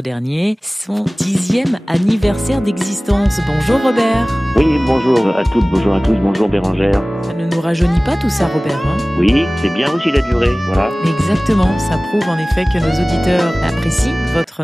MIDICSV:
0, 0, Header, 1, 6, 480
1, 0, Start_track
1, 0, Key_signature, 3, "major"
1, 0, Tempo, 588235
1, 1816, Time_signature, 4, 2, 24, 8
1, 11785, End_track
2, 0, Start_track
2, 0, Title_t, "Harmonica"
2, 0, Program_c, 0, 22
2, 2551, Note_on_c, 0, 68, 78
2, 3261, Note_on_c, 0, 73, 79
2, 3273, Note_off_c, 0, 68, 0
2, 3745, Note_on_c, 0, 71, 79
2, 3757, Note_off_c, 0, 73, 0
2, 4230, Note_on_c, 0, 70, 77
2, 4242, Note_off_c, 0, 71, 0
2, 4943, Note_off_c, 0, 70, 0
2, 6396, Note_on_c, 0, 68, 74
2, 6885, Note_off_c, 0, 68, 0
2, 6885, Note_on_c, 0, 66, 74
2, 7074, Note_off_c, 0, 66, 0
2, 7123, Note_on_c, 0, 73, 79
2, 7557, Note_off_c, 0, 73, 0
2, 7600, Note_on_c, 0, 74, 77
2, 8036, Note_off_c, 0, 74, 0
2, 8071, Note_on_c, 0, 76, 81
2, 8560, Note_off_c, 0, 76, 0
2, 8560, Note_on_c, 0, 74, 81
2, 8792, Note_on_c, 0, 73, 89
2, 8805, Note_off_c, 0, 74, 0
2, 9502, Note_off_c, 0, 73, 0
2, 9507, Note_on_c, 0, 81, 88
2, 9985, Note_on_c, 0, 80, 88
2, 9997, Note_off_c, 0, 81, 0
2, 10460, Note_off_c, 0, 80, 0
2, 10464, Note_on_c, 0, 78, 96
2, 10951, Note_on_c, 0, 76, 86
2, 10963, Note_off_c, 0, 78, 0
2, 11183, Note_off_c, 0, 76, 0
2, 11191, Note_on_c, 0, 74, 85
2, 11785, Note_off_c, 0, 74, 0
2, 11785, End_track
3, 0, Start_track
3, 0, Title_t, "Grand piano"
3, 0, Program_c, 1, 0
3, 1816, Note_on_c, 1, 59, 69
3, 1817, Note_on_c, 1, 56, 84
3, 1821, Note_on_c, 1, 61, 71
3, 1826, Note_on_c, 1, 64, 73
3, 1971, Control_c, 1, 64, 127
3, 2675, Note_off_c, 1, 59, 0
3, 2676, Note_off_c, 1, 56, 0
3, 2678, Note_off_c, 1, 61, 0
3, 2680, Note_off_c, 1, 64, 0
3, 3006, Note_on_c, 1, 56, 68
3, 3007, Note_on_c, 1, 59, 64
3, 3012, Note_on_c, 1, 61, 65
3, 3012, Note_on_c, 1, 64, 80
3, 3656, Note_off_c, 1, 56, 0
3, 3656, Note_off_c, 1, 59, 0
3, 3659, Note_off_c, 1, 61, 0
3, 3659, Note_off_c, 1, 64, 0
3, 3719, Note_on_c, 1, 54, 64
3, 3729, Note_on_c, 1, 59, 55
3, 3729, Note_on_c, 1, 63, 59
3, 3729, Note_on_c, 1, 64, 68
3, 3748, Control_c, 1, 64, 0
3, 3893, Control_c, 1, 64, 127
3, 4588, Note_off_c, 1, 54, 0
3, 4592, Note_off_c, 1, 59, 0
3, 4592, Note_off_c, 1, 63, 0
3, 4592, Note_off_c, 1, 64, 0
3, 4684, Note_on_c, 1, 55, 69
3, 4690, Note_on_c, 1, 58, 67
3, 4692, Note_on_c, 1, 62, 68
3, 4695, Note_on_c, 1, 64, 83
3, 4707, Control_c, 1, 64, 0
3, 4828, Control_c, 1, 64, 127
3, 4905, Note_off_c, 1, 55, 0
3, 4908, Note_off_c, 1, 58, 0
3, 4909, Note_off_c, 1, 62, 0
3, 4911, Note_off_c, 1, 64, 0
3, 4921, Note_on_c, 1, 55, 91
3, 4922, Note_on_c, 1, 58, 76
3, 4930, Note_on_c, 1, 62, 80
3, 4931, Note_on_c, 1, 64, 86
3, 5574, Note_off_c, 1, 55, 0
3, 5574, Note_off_c, 1, 58, 0
3, 5578, Note_off_c, 1, 62, 0
3, 5578, Note_off_c, 1, 64, 0
3, 5646, Note_on_c, 1, 57, 69
3, 5651, Note_on_c, 1, 61, 65
3, 5655, Note_on_c, 1, 62, 72
3, 5659, Note_on_c, 1, 64, 79
3, 5668, Control_c, 1, 64, 0
3, 5793, Control_c, 1, 64, 127
3, 6511, Note_off_c, 1, 57, 0
3, 6513, Note_off_c, 1, 61, 0
3, 6515, Note_off_c, 1, 62, 0
3, 6517, Note_off_c, 1, 64, 0
3, 6848, Note_on_c, 1, 57, 73
3, 6850, Note_on_c, 1, 61, 69
3, 6855, Note_on_c, 1, 62, 68
3, 6855, Note_on_c, 1, 64, 83
3, 7497, Note_off_c, 1, 57, 0
3, 7498, Note_off_c, 1, 61, 0
3, 7500, Note_off_c, 1, 62, 0
3, 7500, Note_off_c, 1, 64, 0
3, 7572, Note_on_c, 1, 59, 58
3, 7573, Note_on_c, 1, 56, 71
3, 7576, Note_on_c, 1, 62, 61
3, 7579, Note_on_c, 1, 66, 69
3, 7585, Control_c, 1, 64, 0
3, 7729, Control_c, 1, 64, 127
3, 8434, Note_off_c, 1, 56, 0
3, 8434, Note_off_c, 1, 59, 0
3, 8436, Note_off_c, 1, 62, 0
3, 8437, Note_off_c, 1, 66, 0
3, 8772, Note_on_c, 1, 56, 67
3, 8774, Note_on_c, 1, 61, 67
3, 8779, Note_on_c, 1, 62, 68
3, 8782, Note_on_c, 1, 68, 77
3, 9419, Note_off_c, 1, 56, 0
3, 9419, Note_off_c, 1, 61, 0
3, 9422, Note_off_c, 1, 62, 0
3, 9424, Note_off_c, 1, 68, 0
3, 9496, Note_on_c, 1, 56, 62
3, 9498, Note_on_c, 1, 59, 58
3, 9501, Note_on_c, 1, 61, 59
3, 9505, Note_on_c, 1, 64, 69
3, 9508, Control_c, 1, 64, 0
3, 9670, Control_c, 1, 64, 127
3, 10355, Note_off_c, 1, 56, 0
3, 10357, Note_off_c, 1, 59, 0
3, 10358, Note_off_c, 1, 61, 0
3, 10360, Note_off_c, 1, 64, 0
3, 10447, Note_on_c, 1, 58, 68
3, 10451, Note_on_c, 1, 62, 66
3, 10452, Note_on_c, 1, 61, 59
3, 10458, Note_on_c, 1, 64, 77
3, 10467, Control_c, 1, 64, 0
3, 10601, Control_c, 1, 64, 127
3, 10666, Note_off_c, 1, 58, 0
3, 10668, Note_off_c, 1, 62, 0
3, 10669, Note_off_c, 1, 61, 0
3, 10672, Note_off_c, 1, 64, 0
3, 10688, Note_on_c, 1, 56, 57
3, 10692, Note_on_c, 1, 61, 73
3, 10694, Note_on_c, 1, 62, 69
3, 10696, Note_on_c, 1, 64, 82
3, 10744, Note_on_c, 1, 58, 72
3, 10745, Note_off_c, 1, 56, 0
3, 11338, Note_off_c, 1, 61, 0
3, 11339, Note_off_c, 1, 62, 0
3, 11340, Note_off_c, 1, 64, 0
3, 11364, Note_off_c, 1, 58, 0
3, 11408, Note_on_c, 1, 57, 67
3, 11415, Note_on_c, 1, 59, 61
3, 11417, Note_on_c, 1, 62, 60
3, 11419, Note_on_c, 1, 66, 71
3, 11427, Control_c, 1, 64, 0
3, 11583, Control_c, 1, 64, 127
3, 11785, Note_off_c, 1, 57, 0
3, 11785, Note_off_c, 1, 59, 0
3, 11785, Note_off_c, 1, 62, 0
3, 11785, Note_off_c, 1, 66, 0
3, 11785, End_track
4, 0, Start_track
4, 0, Title_t, "Fingered electric bass"
4, 0, Program_c, 2, 33
4, 1817, Note_on_c, 2, 33, 96
4, 2107, Note_off_c, 2, 33, 0
4, 2656, Note_on_c, 2, 35, 72
4, 3043, Note_off_c, 2, 35, 0
4, 3376, Note_on_c, 2, 35, 81
4, 3473, Note_off_c, 2, 35, 0
4, 3499, Note_on_c, 2, 35, 80
4, 3692, Note_off_c, 2, 35, 0
4, 3734, Note_on_c, 2, 37, 87
4, 4026, Note_off_c, 2, 37, 0
4, 4581, Note_on_c, 2, 39, 73
4, 4676, Note_off_c, 2, 39, 0
4, 4694, Note_on_c, 2, 36, 90
4, 5083, Note_off_c, 2, 36, 0
4, 5295, Note_on_c, 2, 33, 77
4, 5392, Note_off_c, 2, 33, 0
4, 5417, Note_on_c, 2, 33, 74
4, 5657, Note_off_c, 2, 33, 0
4, 5657, Note_on_c, 2, 35, 102
4, 5947, Note_off_c, 2, 35, 0
4, 6504, Note_on_c, 2, 37, 90
4, 6888, Note_off_c, 2, 37, 0
4, 7216, Note_on_c, 2, 37, 81
4, 7313, Note_off_c, 2, 37, 0
4, 7339, Note_on_c, 2, 38, 72
4, 7532, Note_off_c, 2, 38, 0
4, 7579, Note_on_c, 2, 40, 95
4, 7869, Note_off_c, 2, 40, 0
4, 8418, Note_on_c, 2, 42, 79
4, 8805, Note_off_c, 2, 42, 0
4, 9136, Note_on_c, 2, 42, 78
4, 9233, Note_off_c, 2, 42, 0
4, 9256, Note_on_c, 2, 32, 73
4, 9450, Note_off_c, 2, 32, 0
4, 9493, Note_on_c, 2, 33, 85
4, 9785, Note_off_c, 2, 33, 0
4, 10335, Note_on_c, 2, 35, 64
4, 10432, Note_off_c, 2, 35, 0
4, 10455, Note_on_c, 2, 30, 100
4, 10843, Note_off_c, 2, 30, 0
4, 11051, Note_on_c, 2, 32, 79
4, 11150, Note_off_c, 2, 32, 0
4, 11170, Note_on_c, 2, 34, 68
4, 11366, Note_off_c, 2, 34, 0
4, 11411, Note_on_c, 2, 35, 83
4, 11703, Note_off_c, 2, 35, 0
4, 11785, End_track
5, 0, Start_track
5, 0, Title_t, "Muted fingered electric bass strokes"
5, 2534, Note_on_c, 9, 29, 45
5, 2616, Note_off_c, 9, 29, 0
5, 4456, Note_on_c, 9, 29, 39
5, 4538, Note_off_c, 9, 29, 0
5, 6379, Note_on_c, 9, 29, 41
5, 6460, Note_off_c, 9, 29, 0
5, 8297, Note_on_c, 9, 29, 42
5, 8379, Note_off_c, 9, 29, 0
5, 10213, Note_on_c, 9, 29, 42
5, 10294, Note_off_c, 9, 29, 0
5, 11785, End_track
6, 0, Start_track
6, 0, Title_t, "Drums"
6, 864, Note_on_c, 9, 38, 54
6, 945, Note_off_c, 9, 38, 0
6, 983, Note_on_c, 9, 38, 61
6, 1064, Note_off_c, 9, 38, 0
6, 1102, Note_on_c, 9, 38, 70
6, 1184, Note_off_c, 9, 38, 0
6, 1222, Note_on_c, 9, 38, 77
6, 1303, Note_off_c, 9, 38, 0
6, 1343, Note_on_c, 9, 38, 73
6, 1425, Note_off_c, 9, 38, 0
6, 1584, Note_on_c, 9, 38, 84
6, 1665, Note_off_c, 9, 38, 0
6, 1702, Note_on_c, 9, 38, 95
6, 1784, Note_off_c, 9, 38, 0
6, 1816, Note_on_c, 9, 42, 74
6, 1818, Note_on_c, 9, 36, 84
6, 1897, Note_off_c, 9, 42, 0
6, 1900, Note_off_c, 9, 36, 0
6, 2053, Note_on_c, 9, 42, 56
6, 2135, Note_off_c, 9, 42, 0
6, 2287, Note_on_c, 9, 42, 92
6, 2295, Note_on_c, 9, 37, 106
6, 2369, Note_off_c, 9, 42, 0
6, 2377, Note_off_c, 9, 37, 0
6, 2523, Note_on_c, 9, 42, 73
6, 2535, Note_on_c, 9, 36, 80
6, 2604, Note_off_c, 9, 42, 0
6, 2617, Note_off_c, 9, 36, 0
6, 2658, Note_on_c, 9, 36, 88
6, 2740, Note_off_c, 9, 36, 0
6, 2771, Note_on_c, 9, 42, 64
6, 2852, Note_off_c, 9, 42, 0
6, 3005, Note_on_c, 9, 42, 60
6, 3087, Note_off_c, 9, 42, 0
6, 3253, Note_on_c, 9, 37, 81
6, 3256, Note_on_c, 9, 42, 75
6, 3335, Note_off_c, 9, 37, 0
6, 3338, Note_off_c, 9, 42, 0
6, 3494, Note_on_c, 9, 42, 67
6, 3575, Note_off_c, 9, 42, 0
6, 3736, Note_on_c, 9, 36, 85
6, 3736, Note_on_c, 9, 42, 76
6, 3818, Note_off_c, 9, 36, 0
6, 3818, Note_off_c, 9, 42, 0
6, 3971, Note_on_c, 9, 42, 62
6, 4053, Note_off_c, 9, 42, 0
6, 4210, Note_on_c, 9, 42, 93
6, 4217, Note_on_c, 9, 37, 99
6, 4291, Note_off_c, 9, 42, 0
6, 4299, Note_off_c, 9, 37, 0
6, 4447, Note_on_c, 9, 42, 65
6, 4457, Note_on_c, 9, 36, 93
6, 4528, Note_off_c, 9, 42, 0
6, 4538, Note_off_c, 9, 36, 0
6, 4579, Note_on_c, 9, 37, 32
6, 4581, Note_on_c, 9, 36, 81
6, 4661, Note_off_c, 9, 37, 0
6, 4662, Note_off_c, 9, 36, 0
6, 4694, Note_on_c, 9, 42, 66
6, 4775, Note_off_c, 9, 42, 0
6, 4933, Note_on_c, 9, 42, 56
6, 4936, Note_on_c, 9, 36, 70
6, 5015, Note_off_c, 9, 42, 0
6, 5018, Note_off_c, 9, 36, 0
6, 5181, Note_on_c, 9, 37, 93
6, 5185, Note_on_c, 9, 42, 83
6, 5263, Note_off_c, 9, 37, 0
6, 5266, Note_off_c, 9, 42, 0
6, 5420, Note_on_c, 9, 42, 64
6, 5502, Note_off_c, 9, 42, 0
6, 5658, Note_on_c, 9, 42, 76
6, 5659, Note_on_c, 9, 36, 87
6, 5739, Note_off_c, 9, 42, 0
6, 5740, Note_off_c, 9, 36, 0
6, 5902, Note_on_c, 9, 42, 58
6, 5984, Note_off_c, 9, 42, 0
6, 6130, Note_on_c, 9, 42, 97
6, 6138, Note_on_c, 9, 37, 100
6, 6212, Note_off_c, 9, 42, 0
6, 6220, Note_off_c, 9, 37, 0
6, 6369, Note_on_c, 9, 42, 69
6, 6378, Note_on_c, 9, 36, 88
6, 6450, Note_off_c, 9, 42, 0
6, 6460, Note_off_c, 9, 36, 0
6, 6502, Note_on_c, 9, 36, 85
6, 6583, Note_off_c, 9, 36, 0
6, 6614, Note_on_c, 9, 42, 65
6, 6695, Note_off_c, 9, 42, 0
6, 6853, Note_on_c, 9, 42, 60
6, 6934, Note_off_c, 9, 42, 0
6, 7094, Note_on_c, 9, 37, 89
6, 7097, Note_on_c, 9, 42, 69
6, 7175, Note_off_c, 9, 37, 0
6, 7179, Note_off_c, 9, 42, 0
6, 7334, Note_on_c, 9, 42, 67
6, 7416, Note_off_c, 9, 42, 0
6, 7575, Note_on_c, 9, 42, 70
6, 7577, Note_on_c, 9, 36, 90
6, 7656, Note_off_c, 9, 42, 0
6, 7658, Note_off_c, 9, 36, 0
6, 7811, Note_on_c, 9, 42, 66
6, 7893, Note_off_c, 9, 42, 0
6, 8048, Note_on_c, 9, 42, 88
6, 8056, Note_on_c, 9, 37, 105
6, 8129, Note_off_c, 9, 42, 0
6, 8137, Note_off_c, 9, 37, 0
6, 8286, Note_on_c, 9, 42, 67
6, 8296, Note_on_c, 9, 36, 85
6, 8367, Note_off_c, 9, 42, 0
6, 8377, Note_off_c, 9, 36, 0
6, 8413, Note_on_c, 9, 37, 28
6, 8419, Note_on_c, 9, 36, 76
6, 8494, Note_off_c, 9, 37, 0
6, 8501, Note_off_c, 9, 36, 0
6, 8529, Note_on_c, 9, 42, 69
6, 8534, Note_on_c, 9, 36, 77
6, 8611, Note_off_c, 9, 42, 0
6, 8616, Note_off_c, 9, 36, 0
6, 8762, Note_on_c, 9, 42, 53
6, 8771, Note_on_c, 9, 36, 66
6, 8843, Note_off_c, 9, 42, 0
6, 8853, Note_off_c, 9, 36, 0
6, 9012, Note_on_c, 9, 38, 47
6, 9094, Note_off_c, 9, 38, 0
6, 9133, Note_on_c, 9, 38, 50
6, 9215, Note_off_c, 9, 38, 0
6, 9254, Note_on_c, 9, 38, 76
6, 9336, Note_off_c, 9, 38, 0
6, 9374, Note_on_c, 9, 38, 74
6, 9456, Note_off_c, 9, 38, 0
6, 9484, Note_on_c, 9, 55, 64
6, 9492, Note_on_c, 9, 36, 95
6, 9566, Note_off_c, 9, 55, 0
6, 9573, Note_off_c, 9, 36, 0
6, 9726, Note_on_c, 9, 42, 58
6, 9808, Note_off_c, 9, 42, 0
6, 9961, Note_on_c, 9, 42, 80
6, 9969, Note_on_c, 9, 37, 111
6, 10043, Note_off_c, 9, 42, 0
6, 10051, Note_off_c, 9, 37, 0
6, 10200, Note_on_c, 9, 42, 70
6, 10212, Note_on_c, 9, 36, 90
6, 10282, Note_off_c, 9, 42, 0
6, 10293, Note_off_c, 9, 36, 0
6, 10330, Note_on_c, 9, 37, 29
6, 10335, Note_on_c, 9, 36, 90
6, 10412, Note_off_c, 9, 37, 0
6, 10417, Note_off_c, 9, 36, 0
6, 10443, Note_on_c, 9, 42, 72
6, 10525, Note_off_c, 9, 42, 0
6, 10680, Note_on_c, 9, 42, 51
6, 10762, Note_off_c, 9, 42, 0
6, 10927, Note_on_c, 9, 37, 98
6, 10930, Note_on_c, 9, 42, 78
6, 11008, Note_off_c, 9, 37, 0
6, 11011, Note_off_c, 9, 42, 0
6, 11168, Note_on_c, 9, 42, 67
6, 11249, Note_off_c, 9, 42, 0
6, 11408, Note_on_c, 9, 42, 71
6, 11411, Note_on_c, 9, 36, 82
6, 11490, Note_off_c, 9, 42, 0
6, 11493, Note_off_c, 9, 36, 0
6, 11644, Note_on_c, 9, 42, 66
6, 11725, Note_off_c, 9, 42, 0
6, 11785, End_track
0, 0, End_of_file